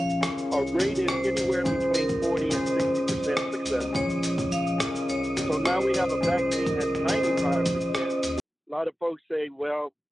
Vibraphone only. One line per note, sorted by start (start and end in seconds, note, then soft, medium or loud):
0.00 0.48 F5 loud
0.53 1.11 C#5 loud
1.09 1.62 C5 loud
1.66 1.93 C5 loud
1.95 2.48 A#4 loud
2.53 3.62 C5 medium
3.96 4.48 C#5 loud
4.52 5.11 F5 loud
5.10 5.62 C#5 loud
5.67 6.22 C5 loud
6.24 6.50 C5 loud
6.53 7.05 A#4 loud
7.10 8.19 C5 medium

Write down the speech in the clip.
are rated anywhere between 40 and 60% success. So now we have a vaccine that's 95%. A lot of folks say, well,